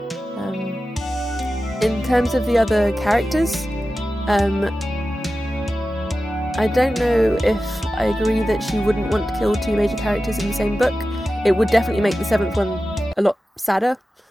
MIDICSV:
0, 0, Header, 1, 6, 480
1, 0, Start_track
1, 0, Tempo, 857143
1, 542, Time_signature, 4, 2, 24, 8
1, 7353, End_track
2, 0, Start_track
2, 0, Title_t, "Soft synth lead"
2, 0, Program_c, 0, 80
2, 0, Note_on_c, 0, 71, 87
2, 84, Note_on_c, 0, 73, 86
2, 93, Note_off_c, 0, 71, 0
2, 433, Note_off_c, 0, 73, 0
2, 558, Note_on_c, 0, 78, 113
2, 887, Note_off_c, 0, 78, 0
2, 910, Note_on_c, 0, 76, 92
2, 1018, Note_off_c, 0, 76, 0
2, 1024, Note_on_c, 0, 74, 103
2, 1506, Note_on_c, 0, 72, 93
2, 1514, Note_off_c, 0, 74, 0
2, 2224, Note_off_c, 0, 72, 0
2, 3192, Note_on_c, 0, 73, 87
2, 3410, Note_off_c, 0, 73, 0
2, 3429, Note_on_c, 0, 78, 102
2, 3913, Note_on_c, 0, 76, 99
2, 3922, Note_off_c, 0, 78, 0
2, 4267, Note_off_c, 0, 76, 0
2, 4394, Note_on_c, 0, 81, 117
2, 4762, Note_on_c, 0, 80, 102
2, 4771, Note_off_c, 0, 81, 0
2, 4872, Note_on_c, 0, 78, 106
2, 4881, Note_off_c, 0, 80, 0
2, 5356, Note_on_c, 0, 76, 92
2, 5364, Note_off_c, 0, 78, 0
2, 6069, Note_off_c, 0, 76, 0
2, 6316, Note_on_c, 0, 78, 113
2, 6672, Note_on_c, 0, 76, 103
2, 6680, Note_off_c, 0, 78, 0
2, 7272, Note_on_c, 0, 74, 90
2, 7281, Note_off_c, 0, 76, 0
2, 7353, Note_off_c, 0, 74, 0
2, 7353, End_track
3, 0, Start_track
3, 0, Title_t, "Clean electric guitar"
3, 0, Program_c, 1, 27
3, 0, Note_on_c, 1, 66, 65
3, 57, Note_off_c, 1, 66, 0
3, 59, Note_on_c, 1, 64, 67
3, 300, Note_off_c, 1, 64, 0
3, 301, Note_on_c, 1, 59, 61
3, 536, Note_off_c, 1, 59, 0
3, 538, Note_on_c, 1, 62, 102
3, 778, Note_off_c, 1, 62, 0
3, 780, Note_on_c, 1, 60, 85
3, 1017, Note_off_c, 1, 60, 0
3, 1024, Note_on_c, 1, 60, 92
3, 1263, Note_off_c, 1, 60, 0
3, 1265, Note_on_c, 1, 64, 81
3, 1503, Note_off_c, 1, 64, 0
3, 1503, Note_on_c, 1, 62, 88
3, 1740, Note_off_c, 1, 62, 0
3, 1742, Note_on_c, 1, 60, 83
3, 1980, Note_off_c, 1, 60, 0
3, 1982, Note_on_c, 1, 62, 85
3, 2220, Note_on_c, 1, 64, 78
3, 2222, Note_off_c, 1, 62, 0
3, 2460, Note_on_c, 1, 62, 96
3, 2461, Note_off_c, 1, 64, 0
3, 2697, Note_off_c, 1, 62, 0
3, 2699, Note_on_c, 1, 61, 88
3, 2935, Note_off_c, 1, 61, 0
3, 2942, Note_on_c, 1, 61, 94
3, 3181, Note_on_c, 1, 64, 84
3, 3182, Note_off_c, 1, 61, 0
3, 3421, Note_off_c, 1, 64, 0
3, 3422, Note_on_c, 1, 62, 89
3, 3661, Note_off_c, 1, 62, 0
3, 3663, Note_on_c, 1, 61, 87
3, 3901, Note_off_c, 1, 61, 0
3, 3903, Note_on_c, 1, 62, 84
3, 4142, Note_off_c, 1, 62, 0
3, 4142, Note_on_c, 1, 64, 79
3, 4377, Note_off_c, 1, 64, 0
3, 4384, Note_on_c, 1, 64, 103
3, 4623, Note_off_c, 1, 64, 0
3, 4625, Note_on_c, 1, 61, 90
3, 4859, Note_off_c, 1, 61, 0
3, 4866, Note_on_c, 1, 61, 94
3, 5104, Note_off_c, 1, 61, 0
3, 5106, Note_on_c, 1, 64, 87
3, 5344, Note_off_c, 1, 64, 0
3, 5346, Note_on_c, 1, 61, 95
3, 5584, Note_off_c, 1, 61, 0
3, 5586, Note_on_c, 1, 59, 86
3, 5823, Note_off_c, 1, 59, 0
3, 5825, Note_on_c, 1, 61, 91
3, 6064, Note_off_c, 1, 61, 0
3, 6064, Note_on_c, 1, 64, 81
3, 6303, Note_off_c, 1, 64, 0
3, 6304, Note_on_c, 1, 62, 103
3, 6541, Note_off_c, 1, 62, 0
3, 6543, Note_on_c, 1, 61, 92
3, 6776, Note_off_c, 1, 61, 0
3, 6783, Note_on_c, 1, 61, 89
3, 7022, Note_off_c, 1, 61, 0
3, 7025, Note_on_c, 1, 64, 77
3, 7263, Note_off_c, 1, 64, 0
3, 7263, Note_on_c, 1, 62, 94
3, 7353, Note_off_c, 1, 62, 0
3, 7353, End_track
4, 0, Start_track
4, 0, Title_t, "Analog synth pad"
4, 0, Program_c, 2, 89
4, 0, Note_on_c, 2, 49, 72
4, 0, Note_on_c, 2, 57, 69
4, 0, Note_on_c, 2, 59, 69
4, 0, Note_on_c, 2, 64, 67
4, 0, Note_on_c, 2, 71, 80
4, 518, Note_off_c, 2, 49, 0
4, 518, Note_off_c, 2, 59, 0
4, 518, Note_off_c, 2, 64, 0
4, 518, Note_off_c, 2, 71, 0
4, 525, Note_off_c, 2, 57, 0
4, 542, Note_on_c, 2, 57, 74
4, 543, Note_on_c, 2, 48, 79
4, 543, Note_on_c, 2, 64, 72
4, 543, Note_on_c, 2, 67, 87
4, 545, Note_on_c, 2, 55, 73
4, 2443, Note_off_c, 2, 48, 0
4, 2443, Note_off_c, 2, 57, 0
4, 2443, Note_off_c, 2, 64, 0
4, 2443, Note_off_c, 2, 67, 0
4, 2444, Note_off_c, 2, 55, 0
4, 2455, Note_on_c, 2, 73, 73
4, 2456, Note_on_c, 2, 64, 84
4, 2458, Note_on_c, 2, 54, 79
4, 2458, Note_on_c, 2, 57, 77
4, 2459, Note_on_c, 2, 50, 85
4, 4359, Note_off_c, 2, 73, 0
4, 4360, Note_off_c, 2, 54, 0
4, 4361, Note_off_c, 2, 50, 0
4, 4361, Note_off_c, 2, 57, 0
4, 4384, Note_on_c, 2, 56, 73
4, 4385, Note_on_c, 2, 59, 73
4, 4386, Note_on_c, 2, 49, 79
4, 4390, Note_on_c, 2, 57, 73
4, 6276, Note_off_c, 2, 64, 0
4, 6284, Note_off_c, 2, 56, 0
4, 6284, Note_off_c, 2, 59, 0
4, 6285, Note_off_c, 2, 49, 0
4, 6306, Note_on_c, 2, 54, 72
4, 6306, Note_on_c, 2, 64, 89
4, 6307, Note_on_c, 2, 52, 83
4, 7353, Note_off_c, 2, 52, 0
4, 7353, Note_off_c, 2, 54, 0
4, 7353, Note_off_c, 2, 57, 0
4, 7353, Note_off_c, 2, 64, 0
4, 7353, End_track
5, 0, Start_track
5, 0, Title_t, "Sub bass"
5, 0, Program_c, 3, 38
5, 540, Note_on_c, 3, 36, 118
5, 963, Note_off_c, 3, 36, 0
5, 1018, Note_on_c, 3, 36, 106
5, 1231, Note_off_c, 3, 36, 0
5, 1258, Note_on_c, 3, 36, 107
5, 1471, Note_off_c, 3, 36, 0
5, 1500, Note_on_c, 3, 36, 107
5, 1712, Note_off_c, 3, 36, 0
5, 1742, Note_on_c, 3, 36, 100
5, 1953, Note_off_c, 3, 36, 0
5, 1978, Note_on_c, 3, 33, 100
5, 2191, Note_off_c, 3, 33, 0
5, 2223, Note_on_c, 3, 36, 94
5, 2433, Note_off_c, 3, 36, 0
5, 2460, Note_on_c, 3, 38, 116
5, 2883, Note_off_c, 3, 38, 0
5, 2940, Note_on_c, 3, 38, 102
5, 3152, Note_off_c, 3, 38, 0
5, 3178, Note_on_c, 3, 38, 102
5, 3391, Note_off_c, 3, 38, 0
5, 3421, Note_on_c, 3, 38, 102
5, 3632, Note_off_c, 3, 38, 0
5, 3664, Note_on_c, 3, 38, 96
5, 3874, Note_off_c, 3, 38, 0
5, 3905, Note_on_c, 3, 35, 98
5, 4115, Note_off_c, 3, 35, 0
5, 4144, Note_on_c, 3, 32, 107
5, 4354, Note_off_c, 3, 32, 0
5, 4382, Note_on_c, 3, 33, 113
5, 4804, Note_off_c, 3, 33, 0
5, 4864, Note_on_c, 3, 33, 112
5, 5074, Note_off_c, 3, 33, 0
5, 5102, Note_on_c, 3, 33, 92
5, 5313, Note_off_c, 3, 33, 0
5, 5344, Note_on_c, 3, 33, 109
5, 5554, Note_off_c, 3, 33, 0
5, 5583, Note_on_c, 3, 33, 97
5, 5821, Note_on_c, 3, 30, 100
5, 5829, Note_off_c, 3, 33, 0
5, 6032, Note_off_c, 3, 30, 0
5, 6062, Note_on_c, 3, 37, 94
5, 6273, Note_off_c, 3, 37, 0
5, 6304, Note_on_c, 3, 38, 115
5, 6725, Note_off_c, 3, 38, 0
5, 6784, Note_on_c, 3, 38, 96
5, 6994, Note_off_c, 3, 38, 0
5, 7021, Note_on_c, 3, 38, 107
5, 7232, Note_off_c, 3, 38, 0
5, 7263, Note_on_c, 3, 38, 116
5, 7353, Note_off_c, 3, 38, 0
5, 7353, End_track
6, 0, Start_track
6, 0, Title_t, "Drums"
6, 57, Note_on_c, 9, 42, 55
6, 60, Note_on_c, 9, 38, 90
6, 113, Note_off_c, 9, 42, 0
6, 116, Note_off_c, 9, 38, 0
6, 540, Note_on_c, 9, 42, 74
6, 540, Note_on_c, 9, 49, 98
6, 541, Note_on_c, 9, 36, 112
6, 596, Note_off_c, 9, 42, 0
6, 596, Note_off_c, 9, 49, 0
6, 597, Note_off_c, 9, 36, 0
6, 779, Note_on_c, 9, 42, 55
6, 835, Note_off_c, 9, 42, 0
6, 1019, Note_on_c, 9, 42, 75
6, 1019, Note_on_c, 9, 54, 56
6, 1020, Note_on_c, 9, 38, 112
6, 1075, Note_off_c, 9, 42, 0
6, 1075, Note_off_c, 9, 54, 0
6, 1076, Note_off_c, 9, 38, 0
6, 1258, Note_on_c, 9, 36, 103
6, 1262, Note_on_c, 9, 42, 57
6, 1314, Note_off_c, 9, 36, 0
6, 1318, Note_off_c, 9, 42, 0
6, 1500, Note_on_c, 9, 36, 95
6, 1500, Note_on_c, 9, 42, 77
6, 1556, Note_off_c, 9, 36, 0
6, 1556, Note_off_c, 9, 42, 0
6, 1740, Note_on_c, 9, 42, 56
6, 1796, Note_off_c, 9, 42, 0
6, 1977, Note_on_c, 9, 42, 67
6, 1980, Note_on_c, 9, 38, 113
6, 1980, Note_on_c, 9, 54, 75
6, 2033, Note_off_c, 9, 42, 0
6, 2036, Note_off_c, 9, 38, 0
6, 2036, Note_off_c, 9, 54, 0
6, 2221, Note_on_c, 9, 42, 49
6, 2277, Note_off_c, 9, 42, 0
6, 2458, Note_on_c, 9, 42, 75
6, 2460, Note_on_c, 9, 36, 116
6, 2514, Note_off_c, 9, 42, 0
6, 2516, Note_off_c, 9, 36, 0
6, 2694, Note_on_c, 9, 42, 58
6, 2750, Note_off_c, 9, 42, 0
6, 2937, Note_on_c, 9, 42, 70
6, 2937, Note_on_c, 9, 54, 58
6, 2938, Note_on_c, 9, 38, 116
6, 2993, Note_off_c, 9, 42, 0
6, 2993, Note_off_c, 9, 54, 0
6, 2994, Note_off_c, 9, 38, 0
6, 3178, Note_on_c, 9, 36, 107
6, 3180, Note_on_c, 9, 42, 55
6, 3234, Note_off_c, 9, 36, 0
6, 3236, Note_off_c, 9, 42, 0
6, 3419, Note_on_c, 9, 42, 79
6, 3421, Note_on_c, 9, 36, 94
6, 3475, Note_off_c, 9, 42, 0
6, 3477, Note_off_c, 9, 36, 0
6, 3662, Note_on_c, 9, 42, 58
6, 3718, Note_off_c, 9, 42, 0
6, 3897, Note_on_c, 9, 42, 74
6, 3900, Note_on_c, 9, 38, 112
6, 3900, Note_on_c, 9, 54, 76
6, 3953, Note_off_c, 9, 42, 0
6, 3956, Note_off_c, 9, 38, 0
6, 3956, Note_off_c, 9, 54, 0
6, 4142, Note_on_c, 9, 42, 50
6, 4143, Note_on_c, 9, 36, 98
6, 4198, Note_off_c, 9, 42, 0
6, 4199, Note_off_c, 9, 36, 0
6, 4383, Note_on_c, 9, 36, 116
6, 4383, Note_on_c, 9, 42, 73
6, 4439, Note_off_c, 9, 36, 0
6, 4439, Note_off_c, 9, 42, 0
6, 4621, Note_on_c, 9, 42, 56
6, 4677, Note_off_c, 9, 42, 0
6, 4861, Note_on_c, 9, 42, 70
6, 4861, Note_on_c, 9, 54, 62
6, 4862, Note_on_c, 9, 38, 123
6, 4917, Note_off_c, 9, 42, 0
6, 4917, Note_off_c, 9, 54, 0
6, 4918, Note_off_c, 9, 38, 0
6, 5102, Note_on_c, 9, 36, 107
6, 5105, Note_on_c, 9, 42, 54
6, 5158, Note_off_c, 9, 36, 0
6, 5161, Note_off_c, 9, 42, 0
6, 5344, Note_on_c, 9, 42, 81
6, 5345, Note_on_c, 9, 36, 99
6, 5400, Note_off_c, 9, 42, 0
6, 5401, Note_off_c, 9, 36, 0
6, 5587, Note_on_c, 9, 42, 56
6, 5643, Note_off_c, 9, 42, 0
6, 5821, Note_on_c, 9, 42, 74
6, 5824, Note_on_c, 9, 38, 111
6, 5824, Note_on_c, 9, 54, 75
6, 5877, Note_off_c, 9, 42, 0
6, 5880, Note_off_c, 9, 38, 0
6, 5880, Note_off_c, 9, 54, 0
6, 6064, Note_on_c, 9, 42, 52
6, 6120, Note_off_c, 9, 42, 0
6, 6304, Note_on_c, 9, 36, 121
6, 6306, Note_on_c, 9, 42, 70
6, 6360, Note_off_c, 9, 36, 0
6, 6362, Note_off_c, 9, 42, 0
6, 6542, Note_on_c, 9, 42, 58
6, 6598, Note_off_c, 9, 42, 0
6, 6784, Note_on_c, 9, 42, 71
6, 6784, Note_on_c, 9, 54, 59
6, 6785, Note_on_c, 9, 38, 114
6, 6840, Note_off_c, 9, 42, 0
6, 6840, Note_off_c, 9, 54, 0
6, 6841, Note_off_c, 9, 38, 0
6, 7022, Note_on_c, 9, 36, 107
6, 7027, Note_on_c, 9, 42, 60
6, 7078, Note_off_c, 9, 36, 0
6, 7083, Note_off_c, 9, 42, 0
6, 7263, Note_on_c, 9, 36, 102
6, 7264, Note_on_c, 9, 42, 83
6, 7319, Note_off_c, 9, 36, 0
6, 7320, Note_off_c, 9, 42, 0
6, 7353, End_track
0, 0, End_of_file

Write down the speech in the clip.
Um, in terms of the other characters, um, I don't know if I agree that she wouldn't want to kill two major characters in the same book. It would definitely make the seventh one a lot sadder.